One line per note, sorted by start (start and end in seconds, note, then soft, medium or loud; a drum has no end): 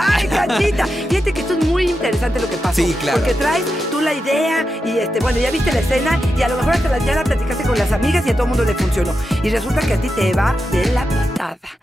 0.00 5.16 E3 medium
0.00 1.06 B3 medium
0.00 1.06 G#4 medium
0.00 riser medium
0.08 kick loud
0.08 snare medium
0.20 0.34 G#3 medium
0.20 0.34 B3 medium
0.20 0.34 C#4 medium
0.46 0.59 G#3 medium
0.46 0.60 B3 medium
0.46 0.60 E4 loud
0.59 kick loud
0.59 snare medium
0.72 1.05 G#3 medium
0.72 1.05 B3 medium
0.72 1.05 E4 loud
0.85 snare medium
1.10 5.17 C#4 medium
1.10 5.17 A4 medium
1.10 kick loud
1.10 snare medium
1.10 closed hi-hat medium
1.36 1.69 A3 medium
1.36 1.69 C#4 medium
1.36 1.69 E4 medium
1.36 snare medium
1.36 closed hi-hat medium
1.61 kick loud
1.61 snare medium
1.61 clap medium
1.61 closed hi-hat medium
1.87 snare loud
1.87 closed hi-hat medium
2.00 2.53 A3 medium
2.00 2.53 C#4 medium
2.00 2.53 E4 loud
2.13 kick loud
2.13 snare loud
2.13 closed hi-hat medium
2.38 snare loud
2.38 closed hi-hat medium
2.51 snare loud
2.64 kick loud
2.64 snare loud
2.64 clap medium
2.64 closed hi-hat medium
2.77 snare loud
2.90 snare loud
2.90 closed hi-hat medium
3.03 snare loud
3.15 3.29 A3 loud
3.15 3.29 C#4 medium
3.15 3.29 D#4 loud
3.15 kick loud
3.15 snare loud
3.15 closed hi-hat medium
3.28 snare loud
3.41 3.87 A3 medium
3.41 3.87 C#4 medium
3.41 3.88 F#4 loud
3.41 snare loud
3.41 open hi-hat medium
3.54 snare loud
3.67 snare loud
3.67 clap medium
3.67 closed hi-hat medium
3.80 snare loud
3.92 open hi-hat medium
4.31 4.44 A3 medium
4.31 4.44 C#4 medium
4.31 4.44 E4 medium
4.56 4.70 A3 medium
4.56 4.70 C#4 medium
4.56 4.70 E4 loud
4.82 5.15 A3 medium
4.82 5.15 C#4 medium
4.82 5.15 E4 loud
5.20 5.37 E1 loud
5.20 9.27 E3 medium
5.20 5.47 G#3 medium
5.20 7.24 B3 medium
5.20 5.47 B3 medium
5.20 5.47 E4 medium
5.20 9.27 G#4 loud
5.20 5.47 G#4 medium
5.20 5.32 F#5 loud
5.20 kick loud
5.20 closed hi-hat loud
5.20 crash loud
5.20 downlifter medium
5.20 shaker medium
5.34 shaker medium
5.46 open hi-hat medium
5.46 shaker medium
5.59 5.67 E1 medium
5.59 5.81 G#5 medium
5.59 shaker medium
5.72 5.89 E2 loud
5.72 5.98 G#3 medium
5.72 5.98 B3 medium
5.72 5.98 E4 medium
5.72 5.98 B4 loud
5.72 kick loud
5.72 snare medium
5.72 clap loud
5.72 closed hi-hat medium
5.72 shaker medium
5.85 shaker medium
5.98 6.09 E5 medium
5.98 open hi-hat medium
5.98 shaker medium
6.10 6.19 C#2 medium
6.10 shaker medium
6.23 6.40 E2 loud
6.23 6.49 G#3 medium
6.23 6.50 B3 medium
6.23 6.50 E4 medium
6.23 6.50 G#4 medium
6.23 kick loud
6.23 closed hi-hat medium
6.23 shaker medium
6.36 6.47 E5 medium
6.36 shaker medium
6.49 clap medium
6.49 open hi-hat medium
6.49 shaker medium
6.62 6.70 E1 loud
6.62 6.73 G#5 medium
6.62 shaker medium
6.74 6.91 F#1 medium
6.74 7.01 G#3 medium
6.74 7.01 B3 medium
6.74 7.01 E4 medium
6.74 7.01 G#4 loud
6.74 6.86 E5 medium
6.74 kick loud
6.74 snare loud
6.74 clap loud
6.74 clap medium
6.74 closed hi-hat medium
6.74 shaker medium
6.87 shaker medium
7.00 7.17 D#1 loud
7.00 7.11 G#5 loud
7.00 open hi-hat medium
7.00 shaker medium
7.13 shaker medium
7.25 7.34 E1 loud
7.25 7.52 G#3 medium
7.25 7.52 B3 medium
7.25 9.29 C#4 medium
7.25 7.52 E4 medium
7.25 7.52 G#4 medium
7.25 7.37 E5 loud
7.25 kick loud
7.25 closed hi-hat medium
7.25 shaker medium
7.39 shaker medium
7.51 open hi-hat medium
7.51 shaker medium
7.64 7.73 G#1 medium
7.64 7.86 F#5 medium
7.64 shaker medium
7.77 8.03 G#3 medium
7.77 8.03 B3 medium
7.77 8.04 E4 medium
7.77 8.04 G#4 loud
7.77 kick loud
7.77 snare medium
7.77 clap loud
7.77 closed hi-hat medium
7.77 shaker medium
7.90 7.98 E1 loud
7.90 shaker medium
8.03 8.19 E2 loud
8.03 8.14 G#5 medium
8.03 open hi-hat medium
8.03 shaker medium
8.15 shaker medium
8.28 8.55 G#3 medium
8.28 8.55 B3 medium
8.28 8.55 E4 medium
8.28 8.55 G#4 medium
8.28 8.39 F#5 medium
8.28 kick loud
8.28 closed hi-hat medium
8.28 shaker medium
8.41 shaker medium
8.54 8.71 B1 medium
8.54 clap medium
8.54 open hi-hat medium
8.54 shaker medium
8.67 8.89 E5 medium
8.67 shaker medium
8.79 9.07 B1 loud
8.79 9.06 G#3 medium
8.79 9.06 B3 medium
8.79 9.06 E4 medium
8.79 9.06 G#4 loud
8.79 kick loud
8.79 snare loud
8.79 clap medium
8.79 clap loud
8.79 closed hi-hat medium
8.79 shaker medium
8.93 shaker medium
9.05 9.22 G#1 medium
9.05 open hi-hat medium
9.05 shaker medium
9.18 shaker medium
9.31 9.48 A1 loud
9.31 11.38 C#3 medium
9.31 9.57 A3 medium
9.31 11.38 A3 medium
9.31 9.57 C#4 medium
9.31 11.38 E4 medium
9.31 9.57 E4 medium
9.31 9.58 A4 medium
9.31 9.42 E5 loud
9.31 kick loud
9.31 closed hi-hat medium
9.31 shaker medium
9.44 shaker medium
9.57 open hi-hat medium
9.57 shaker medium
9.69 9.78 A1 loud
9.69 9.92 F#5 medium
9.69 shaker medium
9.82 9.99 A2 loud
9.82 10.09 A3 medium
9.82 10.09 C#4 medium
9.82 10.09 E4 medium
9.82 10.09 G#4 loud
9.82 kick loud
9.82 snare medium
9.82 clap loud
9.82 closed hi-hat medium
9.82 shaker medium
9.95 shaker medium
10.08 10.19 E5 medium
10.08 open hi-hat medium
10.08 shaker medium
10.21 10.29 G#2 medium
10.21 shaker medium
10.33 10.50 A2 loud
10.33 10.60 A3 medium
10.33 10.60 C#4 medium
10.33 10.60 E4 medium
10.33 10.60 B4 medium
10.33 kick loud
10.33 closed hi-hat medium
10.33 shaker medium
10.46 10.57 E5 medium
10.46 shaker medium
10.59 clap medium
10.59 open hi-hat medium
10.59 shaker medium
10.72 10.80 A1 loud
10.72 10.83 A5 medium
10.72 shaker medium
10.85 11.02 B1 loud
10.85 11.11 A3 medium
10.85 11.11 C#4 medium
10.85 11.11 E4 medium
10.85 11.11 A4 medium
10.85 10.96 F#5 medium
10.85 kick loud
10.85 snare loud
10.85 clap medium
10.85 clap loud
10.85 closed hi-hat medium
10.85 shaker medium
10.98 shaker medium
11.10 11.27 G#1 loud
11.10 11.22 G#5 medium
11.10 open hi-hat medium
11.10 shaker medium
11.23 shaker medium